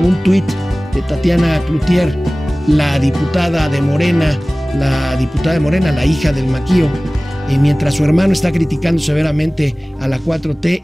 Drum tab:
CC |----------------|----------------|----------------|----------------|
HH |x-x-x-x-x-x-x-x-|x-x-x-x-x-x-x-x-|x-x-x-x-x-x-x-x-|x-x-x-x-x-x-----|
SD |----o-------o---|----o-------o---|----------------|------------oooo|
BD |o-----o-o-------|o-----o-o-------|o-----o-o-------|o-----o-o-------|

CC |x---------------|----------------|
HH |----------------|----------------|
SD |----------------|----------------|
BD |o---------------|----------------|